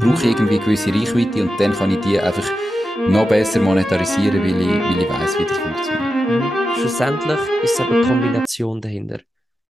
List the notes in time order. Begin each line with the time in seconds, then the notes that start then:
0.07 F4
0.20 C#3
0.33 G4
0.47 A#4
0.60 F4
0.76 D#4
0.90 C#4
1.03 A#3
1.17 C4
1.33 A#3
1.49 F4
1.63 G4
1.77 F4
1.89 A#3
2.03 F4
2.17 G#4
2.32 F4
2.44 G4
2.58 G#4
2.72 A#4
2.86 F4
2.98 A#3
3.14 E4
3.27 A#4
3.42 E4
3.54 A#3
3.68 A#4
3.82 C#5
3.96 E4
4.10 C#4
4.24 C4
4.36 G#3
4.51 A#3
4.66 G#3
4.82 F4
4.97 A#4
5.10 F4
5.21 G4
5.34 G#4
5.48 G4
5.60 D#4
5.73 F4
5.88 D#4
6.00 C#4
6.13 C4
6.26 A#3
6.42 F4
6.54 G4
6.67 F4
6.79 A#3
6.94 F4
7.06 G#4
7.19 F4
7.33 G4
7.49 G#4
7.61 A#4
7.77 F4
7.90 A#3
8.06 C4
8.22 C#4
8.35 C4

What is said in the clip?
brauche ich irgendwie gewisse Reichweite und dann kann ich die einfach noch besser monetarisieren, weil ich, weil ich weiss, wie das funktioniert. Mhm. Schlussendlich ist es eben eine Kombination dahinter.